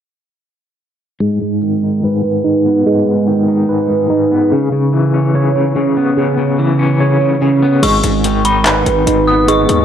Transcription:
1.20 G#2 G#3
1.41 G#2
1.63 D#3
1.83 D#4
2.03 G#2 B4
2.24 G#2
2.44 G#2 D#4
2.66 B3
2.86 G#2 G#3
3.07 G#2
3.28 D#3
3.48 D#4
3.69 G#2 B4
3.90 G#2
4.10 G#2 D#4
4.31 B3
4.52 C#3
4.72 C#3
4.93 E3
5.14 C#4
5.35 C#3 C#5
5.55 C#3
5.76 C#3 C#4
5.97 B3
6.17 C#3
6.38 C#3
6.59 E3
6.79 C#4
7.00 C#3 C#5
7.21 C#3
7.41 C#3 C#4
7.63 B3
7.82 G#1 G#2 G#3 C#6, closed hi-hat, crash
8.03 G#1 G#2, closed hi-hat
8.24 D#3, closed hi-hat
8.45 D#4 B5, closed hi-hat
8.66 G#2 B4, clap, closed hi-hat
8.86 G#1 G#2, closed hi-hat
9.06 G#1 G#2 D#4, closed hi-hat
9.27 B3 D#6
9.48 G#2 G#3 C#6, closed hi-hat
9.69 D#2 G#2, closed hi-hat

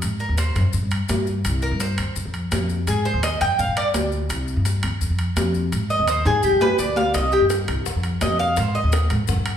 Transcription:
0.02 G#2, high timbale, maracas
0.20 A#4, maracas
0.29 D#2
0.38 C5, high timbale, low timbale, maracas
0.55 F#2, high timbale, maracas
0.73 G2, maracas
0.82 G2
0.91 high timbale, maracas
1.09 G2, high timbale, low timbale, maracas
1.27 maracas
1.45 C2, high timbale, maracas
1.62 A#4, maracas
1.71 G2
1.80 C5, high timbale, low timbale, maracas
1.98 D#2, high timbale, maracas
2.16 F2, maracas
2.25 F2
2.34 high timbale, maracas
2.51 F2, high timbale, low timbale, maracas
2.69 maracas
2.87 G#2 G#4, high timbale, maracas
3.05 C5, maracas
3.14 D#2
3.23 D#5, high timbale, low timbale, maracas
3.41 F#2 G5, high timbale, maracas
3.59 G2 F5, maracas
3.68 G2
3.77 D5, high timbale, maracas
3.94 D2, high timbale, low timbale, maracas
4.12 maracas
4.29 C2, high timbale, maracas
4.48 maracas
4.56 G2
4.65 high timbale, low timbale, maracas
4.83 D#2, high timbale, maracas
5.01 F2, maracas
5.10 F2
5.19 high timbale, maracas
5.36 F2, high timbale, low timbale, maracas
5.54 maracas
5.72 G#2, high timbale, maracas
5.90 D#5, maracas
5.99 D#2
6.08 C5, high timbale, low timbale, maracas
6.26 G#2 G#4, high timbale, maracas
6.43 G2 G4, maracas
6.52 G2
6.61 B4, low timbale, maracas
6.78 D2 D5, maracas
6.96 F5, low timbale, maracas
7.14 C2 D#5, high bongo, high timbale, maracas
7.32 G4, high bongo, maracas
7.41 G2
7.50 high bongo, high timbale, low timbale, maracas
7.68 C2, high bongo, high timbale, maracas
7.86 F2, high bongo, maracas
7.95 F2
8.03 high timbale, maracas
8.21 F2 D#5, high bongo, low bongo, high timbale, low timbale, maracas
8.39 F5, high bongo, maracas
8.56 G#2 C5, high bongo, high timbale, maracas
8.75 D#5, high bongo, maracas
8.83 D#2
8.92 high bongo, high timbale, low timbale, maracas
9.10 G#2, high bongo, high timbale, maracas
9.27 G2, high bongo, maracas
9.37 G2
9.46 high timbale, maracas

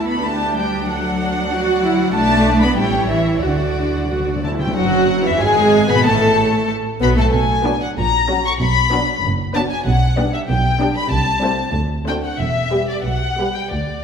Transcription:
Already playing: D2 E4 F#4
0.08 B3 B5
0.23 A3 D4 G4 A5
0.56 G3 G5
0.88 F#3 A4 F#5
1.50 F#4 D5
1.83 E4
2.13 B1 A3 D4 D5 A5
2.61 B3 B5
2.77 A1 G3 E4 C#5 G5
3.08 E3 E5
3.42 D2 D3 F#4 D5 F#5
3.51 D3
3.58 D3
3.66 D3
3.74 D3
3.82 D3
3.90 D3
3.98 D3
4.05 D3
4.09 D3 F#4
4.20 D3
4.28 D3
4.36 D3
4.43 D3 E4 A5
4.52 D3
4.59 D3 G5
4.67 D3
4.75 F#1 F#2 F#3 F#4 F#5
5.24 E2 E3 E4 E5
5.40 G#1 G#2 G#3 G#4 G#5
5.89 B2 B3 B4 B5
6.05 A1 A2 A3 A4 A5
7.00 B1 B2 B3 B4 B5
7.17 A2 A3 A4 A5
7.32 B1 B2 G#5
7.64 F#3 B3 D4 F#4 B4
7.82 F#5
7.97 A#1 A#2 A#5
8.28 F#3 C#4 F#4 C#5
8.46 C#6
8.59 B1 B2 B5
8.91 F#3 B3 D4 F#4 B4
9.23 F#1 F#2
9.53 F#3 B3 D4 F#4 B4 A5
9.71 G#5
9.85 B1 B2 F#5
10.16 G3 B3 D4 G4 D5
10.33 E5
10.47 B1 B2 G5
10.80 G3 B3 D4 G4 D5
10.97 B5
11.10 C2 C3 A5
11.40 G3 A3 C4 E4 G4 C5
11.74 D2
12.05 A3 C4 D4 F#4 C5 G5
12.25 F#5
12.38 E1 E2 E5
12.71 G3 B3 G4 B4
12.89 D5
13.04 B1 B2 F#5
13.37 G3 B3 G4 B4
13.57 G5
13.71 D2 D5

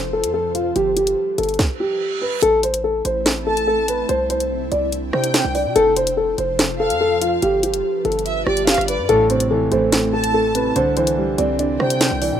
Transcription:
Already playing: F1 F3 F4 A4 C5
0.13 A4
0.24 F2, closed hi-hat
0.34 A4
0.55 F4, closed hi-hat
0.76 G1 G4, closed hi-hat
0.97 G4, closed hi-hat
1.07 closed hi-hat
1.38 G1 A4, closed hi-hat
1.43 closed hi-hat
1.49 closed hi-hat
1.54 closed hi-hat
1.59 kick, snare, reverse cymbal
1.80 G4
2.22 B4
2.42 A1 A3 C4 E4 A4, closed hi-hat
2.63 C5, closed hi-hat
2.74 closed hi-hat
2.84 A4
3.05 A1 C5, closed hi-hat
3.26 snare, closed hi-hat
3.47 A4 A5
3.57 closed hi-hat
3.67 A4
3.88 B4, closed hi-hat
4.09 C2 C3 D4 E4 C5, closed hi-hat
4.30 C5, closed hi-hat
4.40 closed hi-hat
4.51 B1
4.61 C2
4.72 C2 D5, closed hi-hat
4.92 closed hi-hat
5.13 C3 C5 G5, cross-stick
5.24 closed hi-hat
5.34 snare, closed hi-hat
5.44 C2
5.55 D5, open hi-hat
5.65 C3
5.76 F1 F3 F4 A4 C5, closed hi-hat
5.96 C5, closed hi-hat
6.07 closed hi-hat
6.17 A4
6.38 F1 C5, closed hi-hat
6.59 snare, closed hi-hat
6.80 A4 F5
6.90 F2, closed hi-hat
7.01 A4
7.21 F4, closed hi-hat
7.42 G1 G3 D4 G4 B4, closed hi-hat
7.63 G4, closed hi-hat
7.74 closed hi-hat
8.05 G1 A4, closed hi-hat
8.12 closed hi-hat
8.19 closed hi-hat
8.26 E5, closed hi-hat
8.47 G1 G4 D5, cross-stick
8.57 closed hi-hat
8.67 F1 F5, snare, closed hi-hat
8.74 G1, cross-stick, closed hi-hat
8.81 closed hi-hat
8.88 B4 D5, closed hi-hat
8.99 G2
9.09 A1 A2 A3 C4 E4 A4, closed hi-hat
9.30 C3 C5, closed hi-hat
9.40 closed hi-hat
9.51 E3 A4
9.72 A1 A3 C5, closed hi-hat
9.92 C4, snare, closed hi-hat
10.13 A4 A5
10.24 closed hi-hat
10.34 A4
10.55 C3 B4, closed hi-hat
10.76 C2 C3 D3 C4 D4 C5, closed hi-hat
10.97 E3 C5, closed hi-hat
11.07 closed hi-hat
11.17 B1 G3
11.28 C2
11.38 C2 C4 D5, closed hi-hat
11.59 D4, closed hi-hat
11.80 C3 C5 G5, cross-stick
11.90 closed hi-hat
12.01 snare, closed hi-hat
12.11 C2
12.22 E3 D5, open hi-hat
12.32 C3

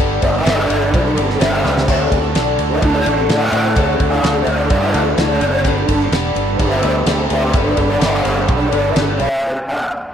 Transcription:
Already playing: B3 G4 A4
0.00 G1 G3 B3 D4 G4 A4 B4
0.21 G1 B3 D4 B4, kick, ride
0.33 D4 G4 A4
0.45 G1 G3 B3 D4 G4 A4 B4, snare, ride
0.69 G1 B3 D4 G4 A4, ride
0.93 B1 G3 B3 D4 B4, kick, ride
1.05 D4 G4 A4
1.16 G1 B3 D4 G4 A4 B4, ride
1.30 snare
1.40 G1 G3 B3 D4 G4 A4 B4, snare, ride
1.54 D4 G4 A4
1.64 C#2 B3 D4 G4 A4 B4, snare
1.78 snare
1.87 D2 D3 F#3 A3 D4 E4 F#4 A4, kick, crash
2.11 D2 D4 F#4 A4, kick, ride
2.23 A3 D4 E4 A4
2.34 B1 D3 F#3 A3 D4 E4 F#4 A4, snare, ride
2.58 D2 A3 D4 E4 A4, ride
2.82 D2 D3 D4 F#4 A4, kick, ride
2.94 A3 D4 E4 A4
3.05 A1 A3 D4 E4 F#4 A4, ride
3.29 A2 D3 F#3 A3 D4 E4 F#4 A4, snare, ride
3.40 A3 D4 E4 A4
3.52 A2 A3 D4 E4 F#4 A4, ride
3.75 D2 D3 F#3 A3 D4 E4 F#4 A4, kick, ride
3.99 D2 D4 F#4 A4, kick, ride
4.12 A3 D4 E4 A4
4.23 D2 D3 F#3 A3 D4 E4 F#4 A4, snare, ride
4.47 D2 A3 D4 E4 A4, ride
4.70 G2 D3 D4 F#4 A4, kick, ride
4.82 A3 D4 E4 A4
4.94 D2 A3 D4 E4 F#4 A4, ride
5.18 D2 D3 F#3 A3 D4 E4 F#4 A4, snare, ride
5.30 A3 D4 E4 A4
5.41 F#1 A3 D4 E4 F#4 A4, ride
5.64 G1 G3 B3 D4 G4 A4 B4, kick, ride
5.77 D4 G4 A4
5.87 G1 B3 D4 B4, kick, ride
6.00 D4 G4 A4
6.12 E1 G3 B3 D4 G4 A4 B4, snare, ride
6.35 G1 B3 D4 G4 A4, ride
6.59 G1 G3 B3 D4 B4, kick, ride
6.72 D4 G4 A4
6.82 D2 B3 D4 G4 A4 B4, ride
7.06 D2 G3 B3 D4 G4 A4 B4, snare, ride
7.19 D4 G4 A4
7.29 D2 B3 D4 G4 A4 B4, ride
7.53 G1 G3 B3 D4 G4 A4 B4, kick, ride
7.77 G1 B3 D4 B4, kick, ride
7.90 D4 G4 A4
8.01 G1 G3 B3 D4 G4 A4 B4, snare, ride
8.25 G1 B3 D4 G4 A4, ride
8.37 D4 G4 A4
8.48 B1 G3 B3 D4 B4, kick, ride
8.60 D4 G4 A4
8.72 G1 B3 D4 G4 A4 B4, ride
8.96 G1 G3 B3 D4 G4 A4 B4, snare, ride
9.08 D4 G4 A4
9.19 B1 B3 D4 G4 A4 B4, ride

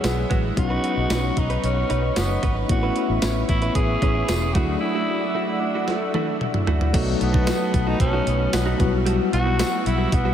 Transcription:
Already playing: F#3 G#3 B3 E4 G#4 F#5 E6
0.03 B1 B3, muted clean electric guitar stroke, snare, closed hi-hat, tambourine
0.16 muted clean electric guitar stroke
0.30 A1 G#3 B3 F#4, kick, closed hi-hat
0.43 G#3 B3 F#4
0.56 B1 F#3 B3 C#4 D#4 F#4 B4 D#5 C#6, muted clean electric guitar stroke, kick, closed hi-hat
0.70 C#4 D#4 B4
0.83 C#4 D#4 B4, closed hi-hat
0.97 B1, muted clean electric guitar stroke
1.10 B1 C#4 D#4 B4, snare, closed hi-hat, tambourine
1.23 muted clean electric guitar stroke
1.37 B1 D#4, muted clean electric guitar stroke, kick, closed hi-hat
1.50 C#4 D#4 B4, closed hi-hat
1.63 B1 C#4, closed hi-hat
1.76 muted clean electric guitar stroke
1.89 B1 C#4 D#4 B4, closed hi-hat
2.03 muted clean electric guitar stroke
2.16 F#1 B3, muted clean electric guitar stroke, snare, closed hi-hat, tambourine
2.29 muted clean electric guitar stroke
2.43 G#1 C#4 D#4 B4, kick, closed hi-hat
2.56 C#4 D#4 B4
2.68 A1 A3 B3 C4 E4 F#4 E5, muted clean electric guitar stroke, kick, closed hi-hat
2.76 C#4
2.83 C#4 E4 B4
2.95 C#4 E4 B4, closed hi-hat
3.09 A1, muted clean electric guitar stroke
3.22 A1 C#4 E4 B4, snare, closed hi-hat, tambourine
3.36 muted clean electric guitar stroke
3.49 A1 E4, muted clean electric guitar stroke, kick, closed hi-hat
3.62 C#4 E4 B4, closed hi-hat
3.75 A1 G#4, kick, closed hi-hat
3.89 muted clean electric guitar stroke
4.02 A1 C#4 E4 B4, kick, closed hi-hat
4.16 muted clean electric guitar stroke
4.28 E1, muted clean electric guitar stroke, snare, closed hi-hat, tambourine
4.42 muted clean electric guitar stroke
4.54 D2 F#3 A3 D4 E4 F#4 D5 F#5 E6, kick, closed hi-hat
4.68 A3 E4 F#4
4.80 E4, muted clean electric guitar stroke
4.95 A3 E4 F#4
5.08 A3 E4 F#4
5.22 muted clean electric guitar stroke
5.34 A3 E4 F#4
5.48 muted clean electric guitar stroke
5.60 D4, muted clean electric guitar stroke
5.75 A3 E4 F#4
5.87 A3, snare
6.01 muted clean electric guitar stroke
6.14 A3 E4 F#4, high tom
6.28 muted clean electric guitar stroke
6.41 muted clean electric guitar stroke, mid tom
6.54 muted clean electric guitar stroke, mid tom
6.67 A3 E4 F#4, floor tom
6.81 A3 E4 F#4, floor tom
6.93 B1 F#3 A3 B3 D#4 F#4 B4 A5 D#6, kick, closed hi-hat, crash
7.20 B1 B3, muted clean electric guitar stroke, closed hi-hat
7.33 A3 D#4 F#4, kick
7.46 A3 D#4 F#4, snare, closed hi-hat, tambourine
7.60 muted clean electric guitar stroke
7.73 B1, muted clean electric guitar stroke, kick, closed hi-hat
7.87 A3 D#4 F#4
8.00 B1 C#4, muted clean electric guitar stroke, kick, closed hi-hat
8.13 A3 D#4 F#4
8.26 B1, muted clean electric guitar stroke, closed hi-hat
8.40 muted clean electric guitar stroke
8.53 B1 B3, muted clean electric guitar stroke, snare, closed hi-hat, tambourine
8.66 A3 D#4 F#4
8.79 B1 F#3 G3 B3 E4 F#4 F#5 E6, muted clean electric guitar stroke, kick, closed hi-hat
8.93 muted clean electric guitar stroke
9.06 G3 B3 F#4, closed hi-hat
9.33 B1 F#4, muted clean electric guitar stroke, closed hi-hat
9.46 G3 B3 F#4
9.59 G3 B3 F#4, snare, closed hi-hat, tambourine
9.72 muted clean electric guitar stroke
9.85 B1 E4, muted clean electric guitar stroke, closed hi-hat
9.98 G3 B3 F#4
10.11 B1 B3, muted clean electric guitar stroke, kick, closed hi-hat
10.25 G3 B3 F#4

